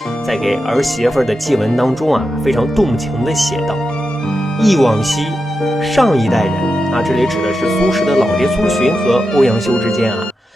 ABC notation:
X:1
M:6/8
L:1/16
Q:3/8=58
K:Fmix
V:1 name="Violin"
d'4 c'2 f6 | z6 b4 d'2 | e'4 d' b g6 | b6 _d'6 |
d'2 e'2 d' e' f'6 |]
V:2 name="Violin"
f6 e2 d2 c2 | B2 d2 f8 | g12 | e12- |
e6 d2 c2 A2 |]
V:3 name="Grand piano"
B,,2 [CEA]6 [CEA]4 | D,,2 [B,DB]6 [B,DB]4 | G,,2 [B,DB]6 [B,DB]4 | _G,,2 [B,_FB]6 [B,FB]4 |
F,,2 [A,Fc]6 [A,Fc]4 |]
V:4 name="Cello" clef=bass
E,12 | D,12- | D,12 | E,2 _D,2 E,2 _F,2 _G,2 _A,2 |
G,12 |]